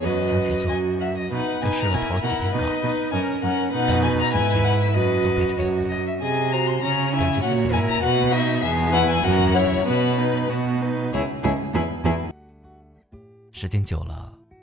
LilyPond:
<<
  \new Staff \with { instrumentName = "Violin" } { \time 2/4 \key b \major \tempo 4 = 98 dis''4 gis''8 fis''8 | fis''8 gis''16 ais''16 gis''8 fis''8 | dis''4 gis''8 fis''8 | fis''8 gis''16 ais''16 gis''8 fis''16 e''16 |
dis''4 r4 | gis''8 ais''16 bis''16 ais''8 gis''8 | fis''8 gis''16 ais''16 fis''8 e''8 | e''8 fis''16 gis''16 fis''8 cis''8 |
b'4 r4 | \key cis \minor cis''8 cis''8 b'8 b'8 | }
  \new Staff \with { instrumentName = "Violin" } { \time 2/4 \key b \major b'4 dis''8 e''16 dis''16 | b'8 b'8 ais'8 ais'8 | b'8 b'8 ais'8 ais'8 | b'4 b'4 |
b'4 cis''8 dis''16 e''16 | dis''8 bis'8 cis''8 e''8 | cis''8 ais'8 b'8 dis''8 | gis'8 b'8 ais'8 cis''8 |
fis'8 b'8 fis'8 b'8 | \key cis \minor gis'8 gis'8 gis'8 gis'8 | }
  \new Staff \with { instrumentName = "Viola" } { \time 2/4 \key b \major fis'4 fis'8 r8 | dis'8 dis'8 e'8 e'8 | dis'8 dis'8 cis'8 cis'8 | dis'4 e'4 |
fis'4 fis'8 r8 | gis'8 fis'8 cis'8 e'8 | fis'8 e'8 fis'8 dis'8 | b8 e'8 fis'8 e'8 |
b8 dis'8 b8 dis'8 | \key cis \minor e'8 e'8 e'8 e'8 | }
  \new Staff \with { instrumentName = "Cello" } { \clef bass \time 2/4 \key b \major fis,4 fis,4 | b,8 b,8 b,8 b,8 | b,8 b,8 fis,8 fis,8 | b,4 gis,4 |
fis,4 fis,8 r8 | bis,4 cis4 | ais,4 b,4 | e,4 fis,4 |
b,4 b,4 | \key cis \minor cis,8 cis,8 e,8 e,8 | }
>>